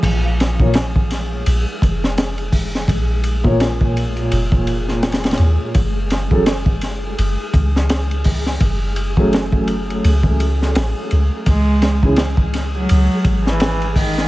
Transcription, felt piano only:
X:1
M:4/4
L:1/16
Q:"Swing 16ths" 1/4=84
K:Bbm
V:1 name="Felt piano"
z3 [B,,B,Fd] z12 | z3 [B,,B,Fd]12- [B,,B,Fd] | z3 [G,DA=A] z12 | z3 [G,=A,D_A]12- [G,=A,D_A] |
z3 [D,D_FA] z12 |]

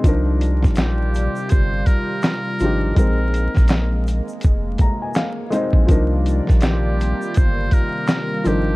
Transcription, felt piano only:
X:1
M:4/4
L:1/16
Q:"Swing 16ths" 1/4=82
K:Cm
V:1 name="Felt piano"
[F,DEB]6 z8 [F,DEG]2 | [A,CEB]6 z4 b a f2 [A,CEce]2 | [F,DEB]6 z8 [F,DEB]2 |]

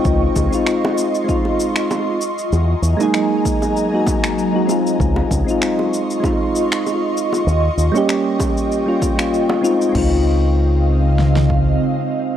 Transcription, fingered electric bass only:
X:1
M:4/4
L:1/8
Q:"Swing 16ths" 1/4=97
K:Dblyd
V:1 name="Fingered electric bass" clef=bass
D,, D,, z6 | =E,, E,, z6 | D,, D,, z6 | E,, E,, z6 |
D,,6 z2 |]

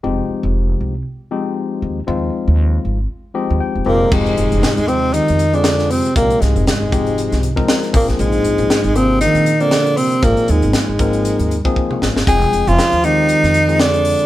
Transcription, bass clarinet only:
X:1
M:4/4
L:1/16
Q:"Swing 16ths" 1/4=118
K:Fdor
V:1 name="Bass clarinet" clef=bass
z16 | z12 z2 B,,2 | A,,6 C,2 E,3 D,3 C,2 | B,,2 A,,2 A,,8 z2 B,,2 |
A,,6 C,2 E,3 D,3 C,2 | B,,2 A,,2 A,,8 z4 | A,3 F,3 E,6 D,4 |]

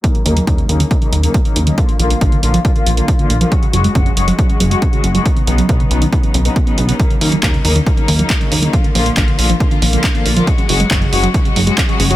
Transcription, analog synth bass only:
X:1
M:4/4
L:1/8
Q:1/4=138
K:Ebm
V:1 name="Analog synth bass" clef=bass
z E,, E,, E,, z E,, z E,, | z B,,, B,,, B,,, z B,,, z B,,, | z G,,, G,,, G,,, z G,,, z G,,, | z =B,,, B,,, B,,, z B,,, z B,,, |
z E,, E,, E,, z E,, z E,, | z B,,, B,,, B,,, z B,,, z B,,, | z G,,, G,,, G,,, z G,,, z G,,, |]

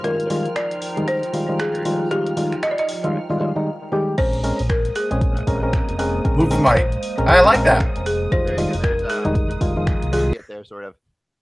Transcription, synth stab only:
X:1
M:4/4
L:1/16
Q:"Swing 16ths" 1/4=116
K:Bbm
V:1 name="Synth stab" clef=bass
[E,=G,A,F]2 [E,G,A,F] z4 [E,G,A,E]2 z [E,G,A,F] [E,G,A,F]3 [E,G,A,F]2 | [E,=G,A,F]2 [E,G,A,F] z4 [E,G,A,F] z [E,G,A,F] [E,G,A,F] [E,G,A,E] z2 [E,G,A,=G]2 | [A,CDB]2 [A,CDB] z4 [A,CDA]2 z [A,CDB] [A,CDB]3 [A,CDB]2 | [A,CDB]2 [A,CDB] z4 [A,CDB] z [A,CDB] [A,CDB] [A,CDB] z4 |
[E,=G,A,F]2 [E,G,A,F] z4 [E,G,A,E]2 z [E,G,A,F] [E,F,A,F]3 [E,G,A,F]2 |]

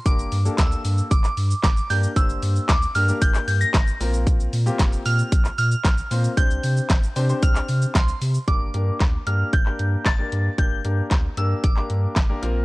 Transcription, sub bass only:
X:1
M:4/4
L:1/16
Q:1/4=114
K:Gdor
V:1 name="Sub bass" clef=bass
G,,, G,,, G,,2 D,,2 G,,2 G,,,2 G,,2 G,,,2 G,,2 | G,,, G,,, G,,2 D,,2 G,,2 G,,,2 G,,2 G,,,2 B,,,2- | B,,, B,,, B,,2 F,,,2 B,,2 B,,,2 B,,2 B,,,2 B,,2 | C,, C,, C,2 G,,,2 C,2 C,,2 C,2 C,,2 C,2 |
G,,, G,,, G,,2 D,,2 G,,2 G,,,2 G,,2 G,,,2 G,,2 | G,,, G,,, G,,2 D,,2 G,,2 G,,,2 G,,2 G,,,2 B,,,2 |]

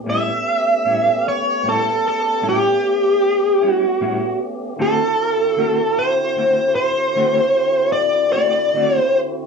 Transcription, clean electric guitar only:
X:1
M:12/8
L:1/8
Q:3/8=51
K:D
V:1 name="Clean electric guitar"
[A,,G,CE] z [A,,G,CE] z [A,,G,CE] z [A,,G,CE] z2 [G,CE] [A,,G,CE] z | [D,A,=CF] z [D,A,CF] z [D,A,CF] z [D,A,CF] z2 [A,CF] [D,A,CF] z |]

